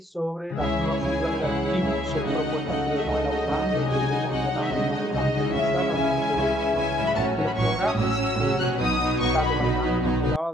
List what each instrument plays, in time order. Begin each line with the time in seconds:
0.49 harp C#3 G#3 G#4
0.56 french horn section E3 G#4, harp E5, violin section E5
0.60 double bass section C#2, cello section C#3, viola section G#3 E4, violin section G#4 C#5
0.81 viola section G#3 E4, violin section G#4 C#5
0.92 violin section C#5
1.01 double bass section C#2, cello section C#3, viola section G#3 E4, violin section G#4 C#5 G#5
1.22 viola section G#3 E4, violin section G#4 C#5
1.42 double bass section C#2, cello section C#3, viola section G#3 E4, violin section G#4 C#5 F#5
1.64 viola section G#3 E4, violin section G#4 C#5
1.74 violin section E5
1.84 double bass section C#2, cello section C#3, viola section G#3 E4, violin section G#4 C#5
2.05 harp C#3, viola section G#3 E4, violin section G#4 C#5
2.12 harp A3, violin section G#5
2.16 harp F#4
2.21 harp D#5
2.26 double bass section C#2, cello section C#3, french horn section F#3 A4, viola section A3 D#4, violin section F#4 D#5 F#5
2.45 viola section A3 D#4, violin section F#4 D#5
2.67 double bass section C#2, cello section C#3, viola section A3 D#4, violin section F#4 D#5 F#5
2.87 viola section A3 D#4, violin section F#4 D#5
2.98 violin section E5
3.08 double bass section C#2, cello section C#3, viola section A3 D#4, violin section F#4 D#5
3.28 viola section A3 D#4, violin section F#4 D#5
3.48 double bass section C#2, cello section C#3, viola section A3 D#4, violin section F#4 D#5
3.68 harp C3, viola section A3 D#4, violin section F#4 D#5
3.76 harp G#3
3.81 harp F#4
3.85 cello section C3, viola section G#3, harp D#5, violin section D#5
3.89 double bass section C2, viola section D#4, violin section F#4 G#5, french horn section G#4
4.10 viola section G#3 D#4, violin section F#4 D#5
4.30 double bass section C2, cello section C3, viola section G#3 D#4, violin section F#4 D#5 F#5
4.51 viola section G#3 D#4, violin section F#4 D#5
4.63 violin section E5
4.72 double bass section C2, cello section C3, viola section G#3 D#4, violin section F#4 D#5
4.93 viola section G#3 D#4, violin section F#4 D#5
5.13 double bass section C2, cello section C3, viola section G#3 D#4, violin section F#4 D#5
5.34 harp C#3, viola section G#3 D#4, violin section F#4 D#5
5.40 harp G#3
5.44 harp E4
5.49 harp C#5
5.54 double bass section C#2, cello section C#3, french horn section E3, viola section G#3 C#4, violin section E4 E5
5.74 viola section G#3 C#4, violin section E4 E5
5.94 double bass section C#2, cello section C#3, viola section G#3 C#4, violin section E4 E5 G#5
6.15 viola section G#3 C#4, violin section E4 E5
6.35 double bass section C#2, cello section C#3, viola section G#3 C#4, violin section E4 E5
6.56 viola section G#3 C#4, violin section E4 E5
6.75 double bass section C#2, cello section C#3, viola section G#3 C#4, violin section E4 E5 G#5
6.97 harp A2, viola section G#3 C#4, violin section E4 E5
7.03 harp F#3, violin section B5
7.07 harp F#4
7.12 french horn section F#3 F#4, harp C#5
7.16 double bass section A1, cello section A2, viola section F#3 C#4, violin section F#4 C#5 A5
7.36 viola section F#3 C#4, violin section F#4 C#5
7.47 violin section B5
7.57 double bass section A1, cello section A2, viola section F#3 C#4, violin section F#4 C#5 C#6
7.76 viola section F#3 C#4, violin section F#4 C#5
7.88 violin section D#6
7.97 double bass section A1, cello section A2, viola section F#3 C#4, violin section F#4 C#5 E6
8.17 viola section F#3 C#4, violin section F#4 C#5
8.38 double bass section A1, cello section A2, viola section F#3 C#4, violin section F#4 C#5
8.58 harp B2, viola section F#3 C#4, violin section F#4 C#5 F#6
8.66 harp F#3
8.70 harp F#4
8.75 harp B4
8.79 double bass section B1, cello section B2, viola section F#3 D#4, violin section F#4 B4 D#6
9.00 viola section F#3 D#4, violin section F#4 B4
9.19 double bass section B1, cello section B2, viola section F#3 D#4, violin section F#4 B4 C#6
9.40 viola section F#3 D#4, violin section F#4 B4 B5
9.61 double bass section B1, cello section B2, viola section F#3 D#4, violin section F#4 B4
9.81 viola section F#3 D#4, violin section F#4 B4
10.01 double bass section B1, cello section B2, viola section F#3 D#4, violin section F#4 B4
10.21 harp C#3, viola section F#3 D#4, violin section F#4 B4
10.29 harp A3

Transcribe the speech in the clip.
sobre las nuevas figuras del activismo. Son propuestas que iremos elaborando, que iremos tratando de modo transversal a lo largo de, de los programas. Eh, Carlos Alejandro nos hablaba